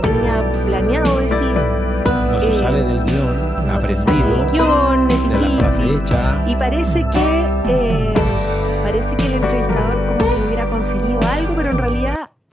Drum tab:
CC |----------------|----------------|x---------------|
SD |----o-------o---|----o-------o---|----o-------o---|
T2 |----------------|--------------o-|----------------|
FT |o-----o-o-----o-|o-----o-o--o---o|o-----o-o-----o-|
BD |o-------o-------|o-----o-o-------|o-------o-------|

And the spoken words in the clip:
tenía planeado decir. No se eh, sale del guion No se sale aprendido. del guion, es de difícil. la frase hecha. Y parece que, eh, parece que el entrevistador como que hubiera conseguido algo, pero en realidad